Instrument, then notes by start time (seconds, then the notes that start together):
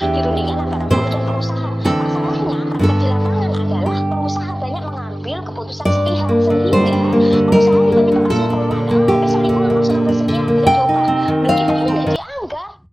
nylon-string guitar
Already playing: E2 E3 D4 G4
0.90 A2 E3 C4 C5
1.85 D3 E3 C4 A4
2.79 G2 D3 B3
2.83 A4
3.86 G4
5.85 G2 D5
6.08 D4
6.29 A#3
6.50 D3
6.73 G3 C5
6.93 D4
7.13 A#3
7.33 D3
7.52 G3 A#4
7.72 D4
7.92 A#3
8.12 D3
8.30 A#2 A4
8.50 D4
8.71 D3
8.91 A#3
9.08 D3 G4
9.29 D4
9.49 D3
9.70 A#3
9.90 D3
10.09 D4
10.28 D3
10.48 A#3
10.67 C3 G5
10.89 D#4
11.08 C4
11.28 D#3
11.48 C4 F5
11.68 D#4
11.88 C4
12.07 D#3